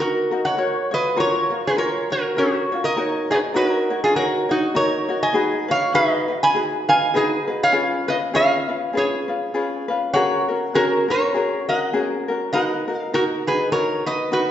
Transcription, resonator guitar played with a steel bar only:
0.00 F#4 A#4
0.45 C#5 F#5
0.94 B4 D#5
1.20 A#4 C#5
1.67 G#4 B4
1.78 A#4 C#5
2.12 F#4 A#4
2.38 C#4 F#4
2.84 A#4 D#5
3.31 G#4 B4
3.56 F#4 A#4
4.04 F4 G#4
4.16 F#4 A#4
4.51 D#4 F#4
4.76 A#4 C#5
5.23 D#5 G#5
5.71 C#5 F5
5.95 B4 E5
6.12 D#5
6.43 G#5 B5
6.89 F5 G#5
7.16 D#4 G#4
7.63 C#5 F5
8.08 B4 D#5
8.35 C#5 F5
8.97 G#4 C#5
10.13 C#5 F#5
10.75 F#4 A#4
11.10 A#4 C#5
11.69 D#5 F#5
12.53 D#5 F#5
12.96 F5
13.14 F#4 A#4
13.47 G#4 B4
13.72 A#4 C#5
14.06 B4 D#5
14.33 F#4 B4

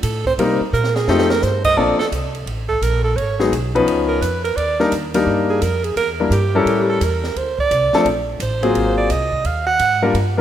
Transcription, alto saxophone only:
0.03 A4
0.26 C5
0.73 A#4
0.95 G#4
1.08 A4
1.30 A#4
1.43 C5
1.65 D#5
1.78 D5
1.99 A4
2.69 A4
2.83 A#4
3.04 A4
3.16 C#5
4.08 A#4
4.22 B4
4.44 A#4
4.56 D5
5.50 G#4
5.62 A#4
5.84 G#4
5.97 A#4
6.33 G4
6.89 A4
7.04 A#4
7.38 C5
7.60 D5
8.42 C5
8.98 D5
9.11 D#5
9.46 F5
9.67 F#5

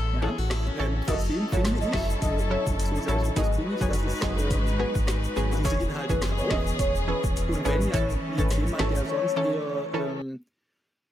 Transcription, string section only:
1.08 F#3 C#4 E4 A4
3.37 G#3 D#4 F#4 B4
5.65 E3 B3 C#4 G#4
7.94 A3

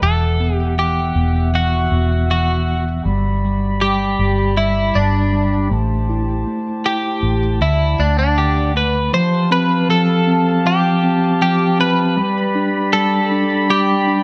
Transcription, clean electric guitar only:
0.03 A4
0.55 G4
0.79 G4
1.55 F#4
2.31 F#4
3.81 G4
4.57 E4
4.95 D4
6.86 G4
7.62 E4
8.00 D4
8.19 D4
8.38 G4
8.77 B4
9.14 C5
9.52 B4
9.90 A4
10.67 G4
11.42 G4
11.81 B4
12.93 A4
13.70 G4

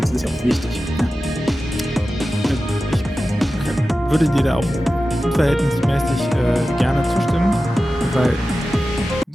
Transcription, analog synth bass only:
0.02 D#1
0.15 D#1
0.27 D#1
0.39 D#1
0.51 D#1
0.63 A#1
0.75 D#1
0.87 D#1
0.99 D#1
1.11 D#1
1.23 D#1
1.36 D#1
1.48 D#1
1.60 D#1
1.72 D#1
1.84 D#1
1.96 G#2
2.08 G#1
2.20 G#1
2.32 G#2
2.44 G#2
2.57 G#1
2.69 G#2
2.81 G#1
2.93 G#1
3.05 G#1
3.17 G#1
3.29 G#2
3.41 G#1
3.53 G#1
3.65 G#1
3.77 G#2
3.90 A#1
4.02 A#1
4.14 A#1
4.26 A#1
4.38 A#1
4.50 F2
4.62 A#1
4.74 A#1
4.86 A#1
4.99 A#1
5.11 A#1
5.23 A#1
5.35 A#1
5.47 A#1
5.59 A#1
5.71 A#1
5.83 A#2
5.95 A#1
6.07 A#1
6.19 A#2
6.32 A#2
6.44 A#1
6.56 A#2
6.68 A#1
6.80 A#1
6.92 A#1
7.04 A#1
7.16 A#2
7.28 A#1
7.40 A#1
7.52 A#1
7.65 A#2
7.77 D#1
7.89 D#1
8.01 D#1
8.13 D#1
8.25 D#1
8.37 A#1
8.49 D#1
8.61 D#1
8.73 D#1
8.85 D#1
8.98 D#1
9.10 D#1

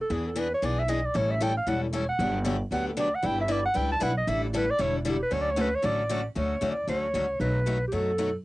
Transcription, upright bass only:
0.10 E2
0.62 B1
1.15 A1
1.67 E1
2.19 G1
2.71 D2
3.23 G1
3.76 C#2
4.01 B1
4.27 A1
4.79 E1
5.32 D2
5.84 A1
6.36 D2
6.62 E2
6.88 D2
7.14 C#2
7.40 B1
7.93 F#2

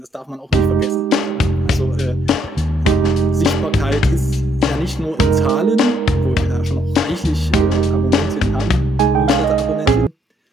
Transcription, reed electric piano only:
0.52 G#3 D#4 G4
2.86 G#3 D#4 G4
5.19 G#3 D#4 A#4
7.53 G#3 D#4 G4
8.99 G#3 D#4 G#4 G#5
9.15 G5
9.28 F5
9.44 D#5
9.86 C4 C#4 G#4

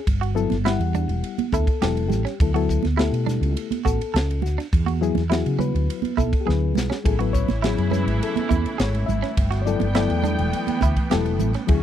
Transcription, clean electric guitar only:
0.21 F#4
0.65 E4
0.95 D4
1.54 E4
1.82 G4
2.25 C#4
2.54 F#4
2.97 E4
3.26 D4
3.85 F#4
4.14 A4
4.58 D4
4.86 F#4
5.30 E4
5.59 C#4
6.17 E4
6.47 G#4
6.90 C#4
7.19 F#4
7.62 E4
7.92 C#4
8.49 E4
8.78 G#4
9.22 C#4
9.51 F#4
9.95 E4
10.24 D4
10.83 E4
11.11 G4
11.55 C#4

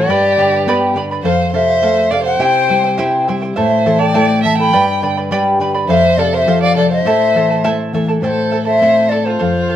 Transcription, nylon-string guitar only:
0.08 G2
0.37 D3
0.67 B3
0.95 D3
1.23 F2
1.53 C3
1.82 A3
2.11 C3
2.39 C3
2.70 G3
2.99 E4
3.29 G3
3.58 A2
3.86 E3
4.16 A3
4.44 E3
4.74 G2
5.03 D3
5.31 G3
5.60 D3
5.88 F2
6.17 C3
6.46 F3
6.75 C3
7.05 A2
7.35 E3
7.64 A3
7.93 E3
8.22 A2
8.81 A3 C4 E4
9.40 F2

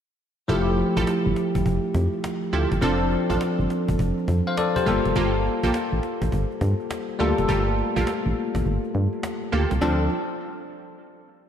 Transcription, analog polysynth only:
0.49 E4 F4 G4 A4
0.96 E4 F4 G4 A4
2.53 E4 F4 G4 A4
2.82 C4 D4 F4 A4
3.29 C4 D4 F4 A4
4.86 A#3 F4 G4 A4
5.16 A#3 F4 G4 A4
5.63 A#3 F4 G4 A4
7.19 A#3 F4 G4 A4
7.48 A#3 F4 G4 A4
7.96 A#3 F4 G4 A4
9.52 A#3 F4 G4 A4
9.81 C4 D4 F4 A4

